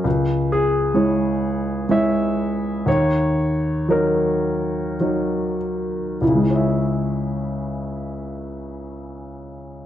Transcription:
\new Staff \with { instrumentName = "Grand piano" } { \time 3/4 \key cis \dorian \tempo 4 = 54 << { r8 gis'4. e''4 | cis''4 ais'4. r8 | <cis, cis gis e' cis'' e''>2. | } \\ { cis,4 <gis e' cis''>4 <gis e' cis''>4 | dis,4 <fis dis' cis''>4 <fis dis' cis''>4 | r2. | } >> }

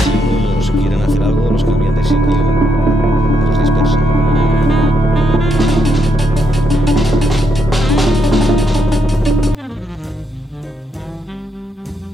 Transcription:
<<
  \new Staff \with { instrumentName = "Synth pluck" } { \time 4/4 \key d \minor \tempo 4 = 176 d'16 r16 d'8 r8 d'16 r16 d'8 r8 d'16 r16 d'8 | r8 d'16 r16 d'8 r8 d'16 r16 d'8 r8 d'16 r16 | d'8 r8 d'16 r16 d'8 r8 d'16 r16 d'8 r8 | d'16 r16 d'8 r8 d'16 r16 d'8 r8 d'16 r16 d'8 |
r8 d'16 r16 d'8 r8 d'16 r16 d'8 r8 d'16 r16 | d'8 r8 d'16 r16 d'8 r8 d'16 r16 d'8 r8 | d'16 r16 d'8 r8 d'16 r16 d'8 r8 d'16 r16 d'8 | }
  \new Staff \with { instrumentName = "Synth stab" } { \time 4/4 \key d \minor r16 <a d' f'>8 <a d' f'>16 r2. | r16 <a d' f'>8 <a d' f'>8 r2 r16 <a d' f'>16 r16 | r16 <a d' f'>8 <a d' f'>16 r2. | r8. <a d' f'>8 r2 r16 <a d' f'>16 r16 |
r16 <a d' f'>8 <a d' f'>16 r2. | r16 <a d' f'>8 <a d' f'>8 r2 r16 <a d' f'>16 r16 | r16 <a d' f'>8 <a d' f'>16 r2. | }
  \new Staff \with { instrumentName = "Synth drone" } { \clef bass \time 4/4 \key d \minor << { <d e'>1~ | <d e'>1~ | <d e'>1~ | <d e'>1~ |
<d e'>1~ | <d e'>1~ | <d e'>1 | } \\ { a1~ | a1~ | a1~ | a1 |
g1~ | g1~ | g1 | } >> }
  \new Staff \with { instrumentName = "Wobble bass" } { \clef bass \time 4/4 \key d \minor d,,1~ | d,,1~ | d,,1~ | d,,1 |
d,,1~ | d,,1~ | d,,1 | }
  \new DrumStaff \with { instrumentName = "Drums" } \drummode { \time 4/4 r4 hh8 <hh tamb>8 hh8 <hh tamb>8 hh8 <hh tamb>8 | hh8 <hh tamb>8 r8 <hh tamb>8 hh8 <hh tamb>8 hh16 tamb16 <hh tamb>8 | hh8 <hh tamb>8 hh8 <hh tamb>8 hh8 <hh tamb>8 hh16 tamb16 <hh tamb>8 | hh8 <hh tamb>8 hh8 <hh tamb>8 hh8 <hh tamb>8 hh16 tamb16 <hh tamb>8 |
hh16 sn16 <hh sn>8 hh16 sn16 <hh tamb>8 hh8 <hh tamb>8 hh16 tamb16 <hh tamb>8 | hh16 sn16 <hh sn tamb>8 hh16 sn16 <hh tamb>8 hh8 <hh sn>16 sn16 hh16 <hh sn>16 <hh tamb>16 hh16 | hh16 sn16 <hh sn tamb>8 hh16 sn16 <hh tamb>8 hh8 <hh tamb>8 hh16 tamb16 <hh tamb>8 | }
>>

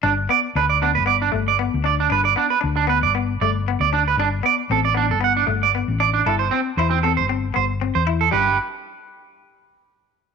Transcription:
<<
  \new Staff \with { instrumentName = "Clean electric guitar" } { \time 4/4 \key g \major \tempo 4 = 116 d'16 r16 d''16 r16 b'16 d''16 d'16 b'16 d''16 d'16 r16 d''16 r8 d''16 d'16 | b'16 d''16 d'16 b'16 r16 d'16 b'16 d''16 r8 d''16 r8 d''16 d'16 b'16 | d'16 r16 d''16 r16 a'16 d''16 d'16 a'16 fis''16 d'16 r16 d''16 r8 d''16 d'16 | a'16 c''16 c'16 r16 c''16 c'16 a'16 c''16 r8 c''16 r8 c''16 r16 a'16 |
<g' b'>8 r2. r8 | }
  \new Staff \with { instrumentName = "Clean electric guitar" } { \time 4/4 \key g \major d'8 b8 d'8 b8 b8 a8 b8 d'8 | d'8 b8 d'8 b8 b8 a8 b8 d'8 | d'8 b8 c'8 b8 b8 a8 b8 d'8 | e'8 c'8 e'8 c'8 c'8 b8 c'8 e'8 |
g8 r2. r8 | }
  \new Staff \with { instrumentName = "Fingered electric bass" } { \clef bass \time 4/4 \key g \major g,,8 r8 d,8. g,,8. g,,8. d,8. | g,,8 r8 d,8. g,,8. g,,8. d,8. | g,,8 r8 a,,8. g,,8. g,,8. a,,8. | g,,8 r8 e,8. g,,8. g,,8. e,8. |
g,,8 r2. r8 | }
>>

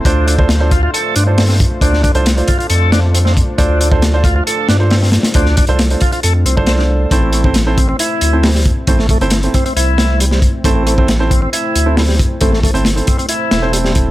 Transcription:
<<
  \new Staff \with { instrumentName = "Grand piano" } { \time 4/4 \key a \minor \tempo 4 = 136 <d' f' a' c''>8. <d' f' a' c''>16 r16 <d' f' a' c''>16 r4 r16 <d' f' a' c''>16 r4 | <d' f' a' c''>16 r8 <d' f' a' c''>16 r16 <d' f' a' c''>16 r2 r8 | <d' f' a' c''>8. <d' f' a' c''>16 r16 <d' f' a' c''>16 r4 r16 <d' f' a' c''>16 r4 | <d' f' a' c''>16 r8 <d' f' a' c''>16 r16 <d' f' a' c''>16 r4 r16 <d' f' a' c''>4~ <d' f' a' c''>16 |
<c' e' a' c''>8. <c' e' a' c''>16 r16 <c' e' a' c''>16 r4 r16 <c' e' a' c''>16 r4 | <c' e' a' c''>16 r8 <c' e' a' c''>16 r16 <c' e' a' c''>16 r2 r8 | <c' e' a' c''>8. <c' e' a' c''>16 r16 <c' e' a' c''>16 r4 r16 <c' e' a' c''>16 r4 | <c' e' a' c''>16 r8 <c' e' a' c''>16 r16 <c' e' a' c''>16 r4 r16 <c' e' a' c''>4~ <c' e' a' c''>16 | }
  \new Staff \with { instrumentName = "Analog synth pad" } { \time 4/4 \key a \minor <a d' f' c''>1~ | <a d' f' c''>1~ | <a d' f' c''>1~ | <a d' f' c''>1 |
<a c' e' c''>1~ | <a c' e' c''>1~ | <a c' e' c''>1~ | <a c' e' c''>1 | }
  \new Staff \with { instrumentName = "Tonewheel organ" } { \time 4/4 \key a \minor d'8 d'16 r8. f'16 f'16 a'8 d'16 r16 c'16 c'16 r8 | d'8 d'16 r8. f'16 f'16 a'8 d'16 r16 c'16 c'16 r8 | d'8 d'16 r8. f'16 f'16 a'8 d'16 r16 c'16 c'16 r8 | d'8 d'16 r8. f'16 f'16 a'16 r16 c'16 r16 c''16 d'16 r8 |
a16 a16 a16 r8. c'16 c'16 e'4 g16 g16 r8 | a16 a16 a16 r8. c'16 c'16 e'4 g16 g16 r8 | a16 a16 a16 r8. c'16 c'16 e'4 g16 g16 r8 | a16 a16 a16 r8. c'16 c'16 e'4 g16 g16 r8 | }
  \new Staff \with { instrumentName = "Sub bass" } { \clef bass \time 4/4 \key a \minor d,2 r8 g,4~ g,16 r16 | d,8. c,8. r8 f,4.~ f,16 r16 | d,2 r8 g,4~ g,16 r16 | d,8. c,8. r8 f,8 c,4. |
a,,2 r8 d,4~ d,16 r16 | a,,8. g,,8. r8 c,4.~ c,16 r16 | a,,2 r8 d,4~ d,16 r16 | a,,8. g,,8. r4 e,,4. | }
  \new DrumStaff \with { instrumentName = "Drums" } \drummode { \time 4/4 <hh bd>8 hh16 bd16 <hh sn>8 <hh bd>8 hh8 hh8 <hho sn>16 sn16 <hh bd>8 | <hh bd>16 sn16 <hh bd>16 hh16 <hh sn>16 hh16 <hh bd>16 hh16 hh8 <hh sn>8 hh16 sn16 <hh bd>8 | <hh bd>8 hh16 bd16 <hh sn>8 <hh bd>8 hh8 <hh sn>8 <hho sn>16 sn16 <hh sn>16 <hh sn>16 | <hh bd>16 sn16 <hh bd>16 hh16 <hh sn>16 hh16 <hh bd>16 hh16 hh8 hh16 bd16 <hh sn>16 sn8. |
<hh bd>8 hh16 bd16 <hh sn>8 <hh bd>8 hh8 hh8 <hho sn>16 sn16 <hh bd>8 | <hh bd>16 sn16 <hh bd>16 hh16 <hh sn>16 hh16 <hh bd>16 hh16 hh8 <hh sn>8 hh16 sn16 <hh bd>8 | <hh bd>8 hh16 bd16 <hh sn>8 <hh bd>8 hh8 hh8 <hho sn>16 sn16 <hh bd>8 | <hh bd>16 sn16 <hh bd>16 hh16 <hh sn>16 hh16 <hh bd>16 hh16 hh8 <hh sn>8 hh16 sn16 <hh bd>8 | }
>>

